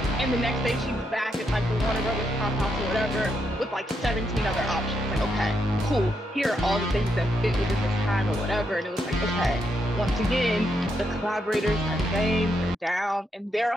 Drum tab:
CC |x---x---x---x---|x---x---x---x---|x---x---x---x---|x---x---x---x---|
SD |--------o-------|---o----o-------|--------o-------|--------o-------|
BD |o--------o-o----|o--------o-o----|o--------o-o---o|o--------o-o---o|

CC |x---x---x---x---|
SD |--------o-------|
BD |o--------o-o----|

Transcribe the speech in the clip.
And the next day she's back at like the Warner Brothers prop house or whatever with like 17 other options. Like, okay, cool, here are all the things that fit within this time or whatever. And it was like, okay, once again, the collaborators are game, they're down, and they're